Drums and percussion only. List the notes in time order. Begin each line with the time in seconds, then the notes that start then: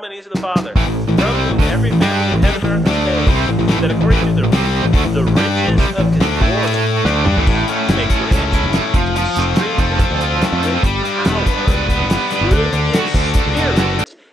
0.34 snare
0.56 snare
0.76 kick, open hi-hat
1.17 snare, open hi-hat
1.29 snare
1.59 kick, open hi-hat
2.01 snare, open hi-hat
2.42 kick, open hi-hat
2.85 snare, open hi-hat
3.27 kick, open hi-hat
3.68 snare, open hi-hat
4.11 kick, open hi-hat
4.52 snare, open hi-hat
4.64 snare
4.94 kick, open hi-hat
5.36 snare, open hi-hat
5.78 kick, open hi-hat
6.12 snare
6.20 snare, open hi-hat
6.41 kick
6.63 open hi-hat
7.05 snare
7.27 mid tom
7.37 floor tom
7.47 kick, crash
7.68 closed hi-hat
7.89 snare, closed hi-hat
8.01 snare
8.10 kick, closed hi-hat
8.31 kick, closed hi-hat
8.53 kick, closed hi-hat
8.73 snare, closed hi-hat
8.94 kick, closed hi-hat
9.16 closed hi-hat
9.36 closed hi-hat
9.56 snare, closed hi-hat
9.78 kick, closed hi-hat
9.99 kick, closed hi-hat
10.21 closed hi-hat
10.42 snare, closed hi-hat
10.63 closed hi-hat
10.83 kick, closed hi-hat
11.05 closed hi-hat
11.25 snare, closed hi-hat
11.46 kick, closed hi-hat
11.68 kick, closed hi-hat
11.89 kick, closed hi-hat
12.10 snare, closed hi-hat
12.31 snare, closed hi-hat
12.51 kick, closed hi-hat
12.73 closed hi-hat
12.93 snare, closed hi-hat
13.05 snare
13.14 kick, closed hi-hat
13.34 kick, closed hi-hat
13.57 closed hi-hat
13.76 snare, closed hi-hat
13.99 closed hi-hat